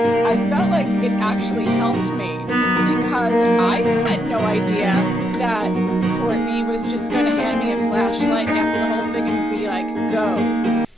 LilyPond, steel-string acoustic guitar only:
\new Staff \with { instrumentName = "Steel-string acoustic guitar" } { \time 4/4 \key aes \lydian \tempo 4 = 110 <c g bes ees' g'>8 <g bes ees' g'>16 <bes ees' g'>16 <c g bes ees' g'>8 <g bes ees' g'>16 <bes ees' g'>8 <bes ees' g'>16 <g bes ees' g'>16 <bes ees' g'>16 <c g bes ees' g'>8 <b, dis fis b dis' ais'>8~ | <b, dis fis b dis' ais'>8 <fis b dis' ais'>16 <fis b dis' ais'>16 <b, dis fis b dis' ais'>8 <fis b dis' ais'>16 <fis b dis' ais'>8 <fis b dis' ais'>16 <fis b dis' ais'>16 <fis b dis' ais'>16 <b, dis fis b dis' ais'>8. <fis b dis' ais'>16 | <b, dis fis b dis' ais'>8 <fis b dis' ais'>16 <fis b dis' ais'>16 <b, dis fis b dis' ais'>8 <fis b dis' ais'>16 <fis b dis' ais'>8 <fis b dis' ais'>16 <fis b dis' ais'>16 <fis b dis' ais'>16 <b, dis fis b dis' ais'>8 <aes bes ees' aes'>8~ | <aes bes ees' aes'>8 <aes bes ees' aes'>16 <bes ees' aes'>16 <aes bes ees' aes'>8 <aes bes ees' aes'>16 <bes ees' aes'>8 <bes ees' aes'>16 <aes bes ees' aes'>16 <bes ees' aes'>16 <aes bes ees' aes'>8. <bes ees' aes'>16 |
<aes bes ees' aes'>8 <aes bes ees' aes'>16 <bes ees' aes'>16 <aes bes ees' aes'>8 <aes bes ees' aes'>16 <bes ees' aes'>8 <bes ees' aes'>16 <aes bes ees' aes'>16 <bes ees' aes'>16 <aes bes ees' aes'>8 <ees g bes ees' g'>8 | }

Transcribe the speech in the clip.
I felt like it actually helped me because I had no idea that Courtney was just going to hand me a flashlight after the whole thing and be like, go.